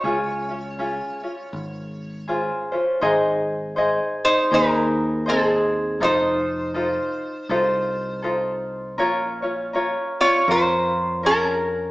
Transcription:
X:1
M:4/4
L:1/8
Q:"Swing" 1/4=80
K:Db
V:1 name="Resonator guitar played with a steel bar"
d6 z2 | [K:Ab] z3 [Ec] [EB]2 [CA]2 | [Ec]6 z2 | z3 [Fd] [Fc]2 [DB]2 |]
V:2 name="Ukulele"
[DFA] [DF] [DFA] [DF]3 [DFAc] [DFc] | [K:Ab] [EAce]2 [EAce]2 [EAce]2 [EAce]2 | [EF=Ac]2 [EFAc]2 [EFAc]2 [EFAc]2 | [DFBd] [DFd] [DFBd]2 [DFB]2 [DFBd]2 |]
V:3 name="Picked electric bass" clef=bass
D,,4 A,,,4 | [K:Ab] A,,,4 E,,4 | F,,,4 C,,4 | B,,,4 F,,4 |]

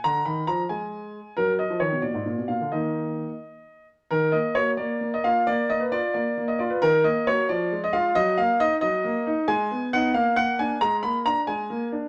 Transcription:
X:1
M:6/8
L:1/16
Q:3/8=90
K:Ebm
V:1 name="Grand piano"
b2 =b2 _b2 a6 | B2 e2 d2 =d4 f2 | e8- e2 z2 | B2 e2 d2 =d3 e f2 |
=d2 e c d2 d3 e d c | B2 e2 d2 =d3 e f2 | e2 f2 e2 e6 | a4 g2 f2 g2 a2 |
b2 c'2 b2 a6 |]
V:2 name="Grand piano"
=D,2 E,2 F,2 A,6 | G,3 F, E, C, B,, A,, B,, C, B,, =D, | [E,B,E]6 z6 | E,2 B,2 [B,G]2 B,2 B,2 [B,F]2 |
B,2 B,2 F2 B,2 B,2 F2 | E,2 B,2 [B,G]2 F,2 A,2 [A,F]2 | G,2 B,2 E2 G,2 B,2 E2 | A,2 C2 [CE]2 B,2 B,2 [B,=D]2 |
A,2 B,2 =D2 A,2 B,2 D2 |]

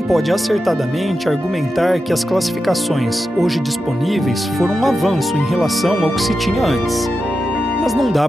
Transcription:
X:1
M:6/8
L:1/16
Q:3/8=59
K:Bb
V:1 name="Violin"
c2 d f e2 f2 e4 | c6 B6 | [K:Gm] g6 b c' d'4 | c'3 d' c' a b6 |]
V:2 name="Cello"
A6 F6 | F12 | [K:Gm] G2 A2 B2 B6- | B6 G2 F2 G2 |]
V:3 name="Viola"
F12 | D12 | [K:Gm] D6 D6 | F6 C2 D2 F2 |]
V:4 name="Grand piano"
A,,2 A,2 [CF]2 [CF]2 C2 [CF]2 | B,,2 F,2 [B,DF]2 [B,DF]2 B,2 [B,DF]2 | [K:Gm] G,,2 D,2 [B,DG]2 [B,DG]2 B,2 [B,DG]2 | B,,,2 F,,2 [B,DF]2 [B,DF]2 B,2 [B,DF]2 |]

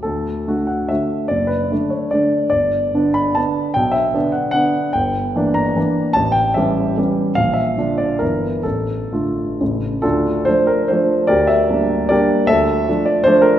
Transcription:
X:1
M:3/4
L:1/8
Q:1/4=148
K:D
V:1 name="Grand piano"
A3 f e2 | d B2 c d2 | d3 b a2 | g e2 f f2 |
[K:Dm] g3 b3 | a g e2 z2 | f e2 d B2 | A4- A z |
[DFA]2 c B c2 | [GBd] e3 [GBd]2 | [Ae]3 d c B |]
V:2 name="Grand piano"
D,,2 [D,A,F]2 [D,A,F]2 | F,,,2 [D,A,D]2 [D,A,D]2 | G,,,2 [D,B,D]2 [D,B,D]2 | B,,,2 [D,B,D]2 [D,B,D]2 |
[K:Dm] G,,,2 [E,B,D]2 [E,B,D]2 | A,,,2 [E,G,^C]2 [E,G,C]2 | B,,,2 [D,F,D]2 [G,,,D,E,E]2 | A,,,2 [D,A,F]2 [A,,,^C,A,E]2 |
D,,2 [F,A,D]2 [F,A,D]2 | D,,2 [G,B,D]2 [G,B,D]2 | D,,2 [F,A,D]2 [F,A,D]2 |]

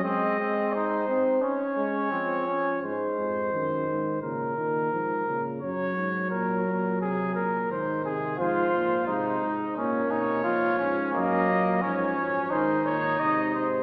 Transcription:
X:1
M:4/4
L:1/8
Q:1/4=87
K:G#dor
V:1 name="Trumpet"
d2 ^B2 c4 | ^B4 A4 | c2 A2 G A ^B G | =c2 c z ^c4 |
d2 c2 ^B c d B |]
V:2 name="Trumpet"
^B, B, D D C2 B, C | z8 | z8 | =F2 D2 C D E C |
A,2 C2 D4 |]
V:3 name="Trombone" clef=bass
G,3 ^B, C G, E,2 | G,2 D,2 C, D, E, C, | F,6 D,2 | =F,2 _A, z ^A,2 E,2 |
F,2 E,2 D,2 ^B,,2 |]
V:4 name="Bass trombone" clef=bass
z8 | G,, E,, F,, G,, A,, A,, G,, A,, | F,, G,, A,, A,, ^B,, A,, G,, B,, | _A,, ^A,, =C, _A,, ^A,, ^B,, A,, G,, |
F,, A,, G,, F,, G,, A,, G,, G,, |]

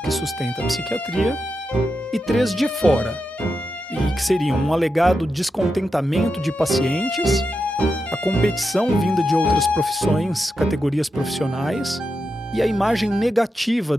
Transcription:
X:1
M:4/4
L:1/8
Q:1/4=108
K:Ab
V:1 name="Bandoneon"
z8 | z8 | z8 | z8 |
z8 | [K:Fm] g2 f g3 a g |]
V:2 name="Violin"
g2 f2 g2 c2 | e4 f2 g a- | a z4 z d2 | f3 a g f2 g |
a6 z2 | [K:Fm] z8 |]
V:3 name="Nylon-string guitar"
[E,B,EG] z [E,B,EG] z [E,B,EG] z [E,B,EG] z | [E,A,CEA] z [E,A,CEA] z [C,E,A,CF] z [C,E,A,CF] z | [E,A,C] z [E,A,C] z [F,A,DF] z [F,A,DF] z | [C,F,A,CG] z [C,F,A,CG] z [E,B,EG] z [E,B,EG] z |
[E,G,CEA] z [E,G,CEA] z [E,G,CEA] z [E,G,CEA] z | [K:Fm] [C,F,A,CF]4 z4 |]
V:4 name="Double bass" clef=bass
E,, z B,,, z E,, z B,,, z | A,,, z E,, z F,, z C,, z | E,, z E,, z F,, z F,, z | F,, z C,, z E,, z B,,, z |
A,,, z E,, z A,,, z E,, z | [K:Fm] F,,4 B,,,4 |]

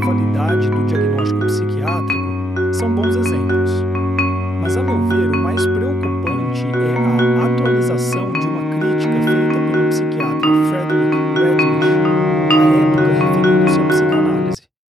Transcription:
X:1
M:9/8
L:1/8
Q:3/8=87
K:Ebm
V:1 name="Marimba"
C2 G C A E G2 D | D2 G B, G D G2 D | D2 G B, G D G2 D | ^C2 ^F B, F C F2 C |
D2 G B, G D G2 D | E2 G D G D G E2 | E2 G D G D G E2 |]
V:2 name="Ambient pad" clef=bass
z8 z | z8 z | z8 z | z8 z |
z8 z | [D,G,F]8- [D,G,F]- | [D,G,F]8- [D,G,F] |]
V:3 name="Cello" clef=bass
A,,8- A,, | G,,8- G,,- | G,,8- G,, | =B,,8- B,, |
E,8- E, | E,8- E,- | E,8- E, |]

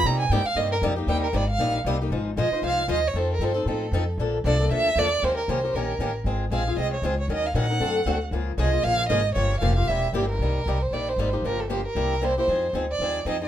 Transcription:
X:1
M:4/4
L:1/8
Q:"Swing" 1/4=232
K:Cm
V:1 name="Violin"
b a g f e B z2 | g B d f2 z3 | [K:Fm] z2 e2 f2 e d | c B c2 =A3 z |
z2 =d2 =e2 d2 | c B c2 B3 z | z2 f2 e d c d | e f _g4- g z |
z2 e2 f2 e2 | d2 f f =e2 G B- | [K:Cm] B3 c d c2 z | B =A G B3 c c- |
c2 z d3 e e |]
V:2 name="Steel-string acoustic guitar"
[C,G,B,EG] z [C,G,B,EG] z [C,G,B,EG] z [C,G,B,EG] [B,EG] | [C,G,B,EG] z [C,G,B,EG] z [C,G,B,EG] z [C,G,B,EG] [B,EG] | [K:Fm] [F,A,EFc] z [F,A,EFc] [EFc] [F,A,EFc] z [F,A,EFc] z | [F,CE=A] z [F,CEA] [CEA] [F,CEA] z [F,CEA] z |
[=D,F,B,=D=A] z [D,F,B,DA] [B,DA] [D,F,B,DA] z [D,F,B,DA] z | [E,B,DGB] z [E,B,DGB] [DGB] [E,B,DGB] z [E,B,DGB] z | [A,CFA] z [A,CFA] [CFA] [A,CFA] z [A,CFA] z | [E,_G,DEB] z [E,G,DEB] [DEB] [=D,=A,C^F=A] z [D,A,CFA] z |
[D,F,B,FA] z [D,F,B,FA] [B,FA] [D,F,B,FA] z [D,F,B,FA] z | [D,F,B,FG] z [D,F,B,FG] [B,FG] [C,G,B,=EG] z [C,G,B,EG] z | [K:Cm] [C,G,B,EG] z [C,G,B,EG] z [C,G,B,EG] z [C,G,B,EG] [B,EG] | [_D,F,B,FG] z [D,F,B,FG] z [C,G,B,=EG] z [C,G,B,EG] [B,EG] |
[F,CEA] z [F,CEA] z [F,CEA] z [F,CEA] [CEA] |]
V:3 name="Upright bass" clef=bass
C,2 A,, z G,,2 F,,2 | E,,2 A,,,2 B,,,2 C,,2 | [K:Fm] A,,,2 B,,, z C,,2 E,,2 | F,,2 G,,2 =A,,2 F,,2 |
B,,,2 C,,2 =D,,2 =E,,2 | E,,2 C,,2 B,,,2 =A,,,2 | A,,,2 B,,,2 C,,2 D,,2 | E,,2 B,,2 ^F,,2 =D,,2 |
D,,2 C,,2 B,,,2 A,,,2 | G,,,2 F,,,2 =E,,,2 G,,,2 | [K:Cm] C,,2 C,,2 B,,,2 A,,,2 | G,,,4 C,,4 |
F,,2 D,,2 E,,2 F,,2 |]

